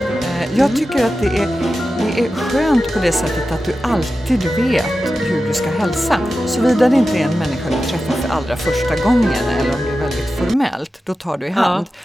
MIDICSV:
0, 0, Header, 1, 5, 480
1, 0, Start_track
1, 0, Tempo, 380952
1, 745, Time_signature, 4, 2, 24, 8
1, 13277, End_track
2, 0, Start_track
2, 0, Title_t, "Tonewheel organ"
2, 0, Program_c, 0, 16
2, 0, Note_on_c, 0, 72, 89
2, 249, Note_off_c, 0, 72, 0
2, 1124, Note_on_c, 0, 65, 62
2, 1542, Note_off_c, 0, 65, 0
2, 1586, Note_on_c, 0, 66, 90
2, 1723, Note_off_c, 0, 66, 0
2, 1753, Note_on_c, 0, 64, 72
2, 2177, Note_off_c, 0, 64, 0
2, 2262, Note_on_c, 0, 65, 66
2, 2532, Note_off_c, 0, 65, 0
2, 3037, Note_on_c, 0, 68, 66
2, 3458, Note_off_c, 0, 68, 0
2, 3497, Note_on_c, 0, 70, 90
2, 3637, Note_off_c, 0, 70, 0
2, 3690, Note_on_c, 0, 66, 52
2, 4106, Note_off_c, 0, 66, 0
2, 4151, Note_on_c, 0, 69, 75
2, 4328, Note_off_c, 0, 69, 0
2, 5612, Note_on_c, 0, 71, 80
2, 5888, Note_off_c, 0, 71, 0
2, 5921, Note_on_c, 0, 70, 81
2, 6051, Note_off_c, 0, 70, 0
2, 6101, Note_on_c, 0, 73, 88
2, 6367, Note_on_c, 0, 71, 82
2, 6373, Note_off_c, 0, 73, 0
2, 6513, Note_off_c, 0, 71, 0
2, 6549, Note_on_c, 0, 70, 62
2, 7275, Note_off_c, 0, 70, 0
2, 7340, Note_on_c, 0, 65, 74
2, 7480, Note_off_c, 0, 65, 0
2, 7510, Note_on_c, 0, 64, 72
2, 7797, Note_off_c, 0, 64, 0
2, 7813, Note_on_c, 0, 56, 53
2, 7956, Note_off_c, 0, 56, 0
2, 8025, Note_on_c, 0, 59, 71
2, 8295, Note_off_c, 0, 59, 0
2, 8329, Note_on_c, 0, 64, 89
2, 8455, Note_off_c, 0, 64, 0
2, 8511, Note_on_c, 0, 63, 68
2, 9216, Note_off_c, 0, 63, 0
2, 10906, Note_on_c, 0, 71, 84
2, 11614, Note_off_c, 0, 71, 0
2, 11672, Note_on_c, 0, 67, 74
2, 11806, Note_off_c, 0, 67, 0
2, 11841, Note_on_c, 0, 68, 85
2, 12123, Note_off_c, 0, 68, 0
2, 12153, Note_on_c, 0, 71, 95
2, 12287, Note_off_c, 0, 71, 0
2, 12338, Note_on_c, 0, 68, 56
2, 12751, Note_off_c, 0, 68, 0
2, 13277, End_track
3, 0, Start_track
3, 0, Title_t, "Hollow-body jazz guitar"
3, 0, Program_c, 1, 26
3, 115, Note_on_c, 1, 54, 66
3, 129, Note_on_c, 1, 59, 65
3, 137, Note_on_c, 1, 60, 67
3, 255, Note_off_c, 1, 54, 0
3, 262, Note_off_c, 1, 59, 0
3, 266, Note_off_c, 1, 60, 0
3, 2020, Note_on_c, 1, 53, 57
3, 2025, Note_on_c, 1, 59, 67
3, 2036, Note_on_c, 1, 64, 63
3, 2469, Note_off_c, 1, 53, 0
3, 2472, Note_off_c, 1, 59, 0
3, 2477, Note_off_c, 1, 64, 0
3, 2504, Note_on_c, 1, 54, 57
3, 2512, Note_on_c, 1, 58, 62
3, 2521, Note_on_c, 1, 64, 68
3, 2527, Note_on_c, 1, 69, 61
3, 2649, Note_off_c, 1, 54, 0
3, 2653, Note_off_c, 1, 58, 0
3, 2658, Note_off_c, 1, 64, 0
3, 2661, Note_off_c, 1, 69, 0
3, 3938, Note_on_c, 1, 54, 69
3, 3944, Note_on_c, 1, 58, 70
3, 3958, Note_on_c, 1, 64, 70
3, 3958, Note_on_c, 1, 69, 77
3, 4550, Note_off_c, 1, 54, 0
3, 4553, Note_off_c, 1, 58, 0
3, 4560, Note_off_c, 1, 64, 0
3, 4560, Note_off_c, 1, 69, 0
3, 4891, Note_on_c, 1, 53, 60
3, 4899, Note_on_c, 1, 59, 58
3, 4909, Note_on_c, 1, 64, 69
3, 5043, Note_off_c, 1, 53, 0
3, 5047, Note_off_c, 1, 59, 0
3, 5052, Note_off_c, 1, 64, 0
3, 6338, Note_on_c, 1, 54, 65
3, 6345, Note_on_c, 1, 59, 64
3, 6348, Note_on_c, 1, 63, 69
3, 6487, Note_off_c, 1, 54, 0
3, 6490, Note_off_c, 1, 59, 0
3, 6492, Note_off_c, 1, 63, 0
3, 7775, Note_on_c, 1, 53, 69
3, 7791, Note_on_c, 1, 59, 59
3, 7797, Note_on_c, 1, 64, 60
3, 8390, Note_off_c, 1, 53, 0
3, 8398, Note_off_c, 1, 59, 0
3, 8400, Note_off_c, 1, 64, 0
3, 9713, Note_on_c, 1, 54, 52
3, 9721, Note_on_c, 1, 58, 66
3, 9726, Note_on_c, 1, 64, 66
3, 9730, Note_on_c, 1, 69, 67
3, 10157, Note_off_c, 1, 54, 0
3, 10161, Note_off_c, 1, 58, 0
3, 10164, Note_off_c, 1, 64, 0
3, 10165, Note_off_c, 1, 69, 0
3, 10184, Note_on_c, 1, 53, 61
3, 10186, Note_on_c, 1, 59, 60
3, 10195, Note_on_c, 1, 64, 67
3, 10330, Note_off_c, 1, 53, 0
3, 10332, Note_off_c, 1, 59, 0
3, 10336, Note_off_c, 1, 64, 0
3, 11621, Note_on_c, 1, 53, 69
3, 11633, Note_on_c, 1, 59, 73
3, 11634, Note_on_c, 1, 64, 73
3, 12071, Note_off_c, 1, 53, 0
3, 12077, Note_off_c, 1, 59, 0
3, 12078, Note_off_c, 1, 64, 0
3, 12096, Note_on_c, 1, 53, 66
3, 12106, Note_on_c, 1, 59, 60
3, 12113, Note_on_c, 1, 64, 70
3, 12246, Note_off_c, 1, 53, 0
3, 12251, Note_off_c, 1, 59, 0
3, 12255, Note_off_c, 1, 64, 0
3, 13077, Note_on_c, 1, 53, 72
3, 13082, Note_on_c, 1, 59, 66
3, 13089, Note_on_c, 1, 64, 73
3, 13217, Note_off_c, 1, 53, 0
3, 13219, Note_off_c, 1, 59, 0
3, 13223, Note_off_c, 1, 64, 0
3, 13277, End_track
4, 0, Start_track
4, 0, Title_t, "Tonewheel organ"
4, 0, Program_c, 2, 16
4, 101, Note_on_c, 2, 44, 37
4, 183, Note_off_c, 2, 44, 0
4, 266, Note_on_c, 2, 48, 74
4, 731, Note_off_c, 2, 48, 0
4, 743, Note_on_c, 2, 49, 62
4, 1032, Note_off_c, 2, 49, 0
4, 1048, Note_on_c, 2, 49, 36
4, 1132, Note_off_c, 2, 49, 0
4, 1232, Note_on_c, 2, 47, 81
4, 1694, Note_off_c, 2, 47, 0
4, 1708, Note_on_c, 2, 40, 75
4, 2172, Note_off_c, 2, 40, 0
4, 2188, Note_on_c, 2, 41, 74
4, 2652, Note_off_c, 2, 41, 0
4, 2663, Note_on_c, 2, 42, 73
4, 3130, Note_off_c, 2, 42, 0
4, 3146, Note_on_c, 2, 30, 82
4, 3611, Note_off_c, 2, 30, 0
4, 3623, Note_on_c, 2, 33, 80
4, 4089, Note_off_c, 2, 33, 0
4, 4109, Note_on_c, 2, 34, 87
4, 4573, Note_off_c, 2, 34, 0
4, 4587, Note_on_c, 2, 37, 71
4, 5052, Note_off_c, 2, 37, 0
4, 5062, Note_on_c, 2, 35, 91
4, 5529, Note_off_c, 2, 35, 0
4, 5542, Note_on_c, 2, 40, 83
4, 6009, Note_off_c, 2, 40, 0
4, 6023, Note_on_c, 2, 42, 87
4, 6490, Note_off_c, 2, 42, 0
4, 6505, Note_on_c, 2, 44, 77
4, 6971, Note_off_c, 2, 44, 0
4, 6982, Note_on_c, 2, 42, 92
4, 7450, Note_off_c, 2, 42, 0
4, 7465, Note_on_c, 2, 37, 75
4, 7761, Note_off_c, 2, 37, 0
4, 7778, Note_on_c, 2, 37, 36
4, 7860, Note_off_c, 2, 37, 0
4, 7945, Note_on_c, 2, 41, 84
4, 8412, Note_off_c, 2, 41, 0
4, 8425, Note_on_c, 2, 42, 65
4, 8891, Note_off_c, 2, 42, 0
4, 8903, Note_on_c, 2, 44, 82
4, 9370, Note_off_c, 2, 44, 0
4, 9382, Note_on_c, 2, 40, 78
4, 9539, Note_off_c, 2, 40, 0
4, 9541, Note_on_c, 2, 37, 49
4, 9691, Note_on_c, 2, 34, 56
4, 9704, Note_off_c, 2, 37, 0
4, 9847, Note_off_c, 2, 34, 0
4, 9862, Note_on_c, 2, 39, 84
4, 10330, Note_off_c, 2, 39, 0
4, 10343, Note_on_c, 2, 37, 72
4, 10811, Note_off_c, 2, 37, 0
4, 10828, Note_on_c, 2, 35, 82
4, 11293, Note_off_c, 2, 35, 0
4, 11303, Note_on_c, 2, 34, 82
4, 11771, Note_off_c, 2, 34, 0
4, 11776, Note_on_c, 2, 35, 88
4, 12247, Note_off_c, 2, 35, 0
4, 12258, Note_on_c, 2, 37, 76
4, 12728, Note_off_c, 2, 37, 0
4, 12735, Note_on_c, 2, 34, 98
4, 13206, Note_off_c, 2, 34, 0
4, 13214, Note_on_c, 2, 35, 81
4, 13277, Note_off_c, 2, 35, 0
4, 13277, End_track
5, 0, Start_track
5, 0, Title_t, "Drums"
5, 270, Note_on_c, 9, 44, 58
5, 270, Note_on_c, 9, 51, 67
5, 272, Note_on_c, 9, 36, 24
5, 396, Note_off_c, 9, 44, 0
5, 396, Note_off_c, 9, 51, 0
5, 398, Note_off_c, 9, 36, 0
5, 580, Note_on_c, 9, 51, 41
5, 706, Note_off_c, 9, 51, 0
5, 742, Note_on_c, 9, 51, 54
5, 750, Note_on_c, 9, 36, 22
5, 868, Note_off_c, 9, 51, 0
5, 876, Note_off_c, 9, 36, 0
5, 1227, Note_on_c, 9, 44, 59
5, 1227, Note_on_c, 9, 51, 63
5, 1228, Note_on_c, 9, 38, 36
5, 1231, Note_on_c, 9, 36, 25
5, 1353, Note_off_c, 9, 44, 0
5, 1353, Note_off_c, 9, 51, 0
5, 1354, Note_off_c, 9, 38, 0
5, 1357, Note_off_c, 9, 36, 0
5, 1548, Note_on_c, 9, 51, 42
5, 1550, Note_on_c, 9, 36, 47
5, 1674, Note_off_c, 9, 51, 0
5, 1676, Note_off_c, 9, 36, 0
5, 1715, Note_on_c, 9, 36, 17
5, 1718, Note_on_c, 9, 51, 63
5, 1841, Note_off_c, 9, 36, 0
5, 1844, Note_off_c, 9, 51, 0
5, 2034, Note_on_c, 9, 38, 44
5, 2160, Note_off_c, 9, 38, 0
5, 2188, Note_on_c, 9, 44, 57
5, 2188, Note_on_c, 9, 51, 65
5, 2190, Note_on_c, 9, 36, 23
5, 2314, Note_off_c, 9, 44, 0
5, 2314, Note_off_c, 9, 51, 0
5, 2316, Note_off_c, 9, 36, 0
5, 2502, Note_on_c, 9, 51, 45
5, 2503, Note_on_c, 9, 38, 40
5, 2628, Note_off_c, 9, 51, 0
5, 2629, Note_off_c, 9, 38, 0
5, 2669, Note_on_c, 9, 51, 51
5, 2671, Note_on_c, 9, 36, 19
5, 2795, Note_off_c, 9, 51, 0
5, 2797, Note_off_c, 9, 36, 0
5, 2980, Note_on_c, 9, 38, 47
5, 3106, Note_off_c, 9, 38, 0
5, 3143, Note_on_c, 9, 44, 51
5, 3143, Note_on_c, 9, 51, 66
5, 3146, Note_on_c, 9, 36, 18
5, 3269, Note_off_c, 9, 44, 0
5, 3269, Note_off_c, 9, 51, 0
5, 3272, Note_off_c, 9, 36, 0
5, 3458, Note_on_c, 9, 51, 43
5, 3584, Note_off_c, 9, 51, 0
5, 3629, Note_on_c, 9, 36, 26
5, 3635, Note_on_c, 9, 51, 67
5, 3755, Note_off_c, 9, 36, 0
5, 3761, Note_off_c, 9, 51, 0
5, 4107, Note_on_c, 9, 36, 23
5, 4111, Note_on_c, 9, 44, 54
5, 4111, Note_on_c, 9, 51, 62
5, 4233, Note_off_c, 9, 36, 0
5, 4237, Note_off_c, 9, 44, 0
5, 4237, Note_off_c, 9, 51, 0
5, 4435, Note_on_c, 9, 51, 39
5, 4561, Note_off_c, 9, 51, 0
5, 4588, Note_on_c, 9, 36, 22
5, 4592, Note_on_c, 9, 51, 54
5, 4714, Note_off_c, 9, 36, 0
5, 4718, Note_off_c, 9, 51, 0
5, 5067, Note_on_c, 9, 36, 23
5, 5068, Note_on_c, 9, 44, 55
5, 5068, Note_on_c, 9, 51, 59
5, 5193, Note_off_c, 9, 36, 0
5, 5194, Note_off_c, 9, 44, 0
5, 5194, Note_off_c, 9, 51, 0
5, 5390, Note_on_c, 9, 51, 42
5, 5516, Note_off_c, 9, 51, 0
5, 5548, Note_on_c, 9, 36, 27
5, 5550, Note_on_c, 9, 51, 60
5, 5674, Note_off_c, 9, 36, 0
5, 5676, Note_off_c, 9, 51, 0
5, 6026, Note_on_c, 9, 36, 23
5, 6028, Note_on_c, 9, 44, 48
5, 6028, Note_on_c, 9, 51, 70
5, 6152, Note_off_c, 9, 36, 0
5, 6154, Note_off_c, 9, 44, 0
5, 6154, Note_off_c, 9, 51, 0
5, 6499, Note_on_c, 9, 51, 60
5, 6505, Note_on_c, 9, 36, 20
5, 6625, Note_off_c, 9, 51, 0
5, 6631, Note_off_c, 9, 36, 0
5, 6987, Note_on_c, 9, 36, 19
5, 6988, Note_on_c, 9, 44, 58
5, 6988, Note_on_c, 9, 51, 61
5, 7113, Note_off_c, 9, 36, 0
5, 7114, Note_off_c, 9, 44, 0
5, 7114, Note_off_c, 9, 51, 0
5, 7312, Note_on_c, 9, 51, 38
5, 7438, Note_off_c, 9, 51, 0
5, 7469, Note_on_c, 9, 36, 25
5, 7473, Note_on_c, 9, 51, 58
5, 7595, Note_off_c, 9, 36, 0
5, 7599, Note_off_c, 9, 51, 0
5, 7946, Note_on_c, 9, 36, 18
5, 7952, Note_on_c, 9, 44, 48
5, 7952, Note_on_c, 9, 51, 65
5, 8072, Note_off_c, 9, 36, 0
5, 8078, Note_off_c, 9, 44, 0
5, 8078, Note_off_c, 9, 51, 0
5, 8265, Note_on_c, 9, 51, 41
5, 8391, Note_off_c, 9, 51, 0
5, 8428, Note_on_c, 9, 36, 17
5, 8429, Note_on_c, 9, 51, 54
5, 8554, Note_off_c, 9, 36, 0
5, 8555, Note_off_c, 9, 51, 0
5, 8739, Note_on_c, 9, 38, 31
5, 8865, Note_off_c, 9, 38, 0
5, 8907, Note_on_c, 9, 44, 61
5, 8907, Note_on_c, 9, 51, 71
5, 8908, Note_on_c, 9, 36, 22
5, 9033, Note_off_c, 9, 44, 0
5, 9033, Note_off_c, 9, 51, 0
5, 9034, Note_off_c, 9, 36, 0
5, 9218, Note_on_c, 9, 51, 41
5, 9344, Note_off_c, 9, 51, 0
5, 9378, Note_on_c, 9, 51, 63
5, 9385, Note_on_c, 9, 36, 23
5, 9504, Note_off_c, 9, 51, 0
5, 9511, Note_off_c, 9, 36, 0
5, 9699, Note_on_c, 9, 38, 55
5, 9825, Note_off_c, 9, 38, 0
5, 9864, Note_on_c, 9, 44, 60
5, 9864, Note_on_c, 9, 51, 68
5, 9869, Note_on_c, 9, 36, 16
5, 9990, Note_off_c, 9, 44, 0
5, 9990, Note_off_c, 9, 51, 0
5, 9995, Note_off_c, 9, 36, 0
5, 10196, Note_on_c, 9, 38, 60
5, 10322, Note_off_c, 9, 38, 0
5, 10349, Note_on_c, 9, 36, 24
5, 10351, Note_on_c, 9, 51, 54
5, 10475, Note_off_c, 9, 36, 0
5, 10477, Note_off_c, 9, 51, 0
5, 10825, Note_on_c, 9, 44, 59
5, 10825, Note_on_c, 9, 51, 69
5, 10827, Note_on_c, 9, 36, 21
5, 10951, Note_off_c, 9, 44, 0
5, 10951, Note_off_c, 9, 51, 0
5, 10953, Note_off_c, 9, 36, 0
5, 11143, Note_on_c, 9, 51, 40
5, 11269, Note_off_c, 9, 51, 0
5, 11302, Note_on_c, 9, 51, 68
5, 11305, Note_on_c, 9, 36, 20
5, 11428, Note_off_c, 9, 51, 0
5, 11431, Note_off_c, 9, 36, 0
5, 11621, Note_on_c, 9, 51, 42
5, 11747, Note_off_c, 9, 51, 0
5, 11775, Note_on_c, 9, 44, 62
5, 11775, Note_on_c, 9, 51, 61
5, 11782, Note_on_c, 9, 36, 20
5, 11901, Note_off_c, 9, 44, 0
5, 11901, Note_off_c, 9, 51, 0
5, 11908, Note_off_c, 9, 36, 0
5, 12090, Note_on_c, 9, 51, 43
5, 12216, Note_off_c, 9, 51, 0
5, 12251, Note_on_c, 9, 51, 56
5, 12261, Note_on_c, 9, 36, 24
5, 12377, Note_off_c, 9, 51, 0
5, 12387, Note_off_c, 9, 36, 0
5, 12739, Note_on_c, 9, 44, 56
5, 12739, Note_on_c, 9, 51, 73
5, 12742, Note_on_c, 9, 36, 19
5, 12865, Note_off_c, 9, 44, 0
5, 12865, Note_off_c, 9, 51, 0
5, 12868, Note_off_c, 9, 36, 0
5, 13220, Note_on_c, 9, 36, 20
5, 13221, Note_on_c, 9, 51, 62
5, 13277, Note_off_c, 9, 36, 0
5, 13277, Note_off_c, 9, 51, 0
5, 13277, End_track
0, 0, End_of_file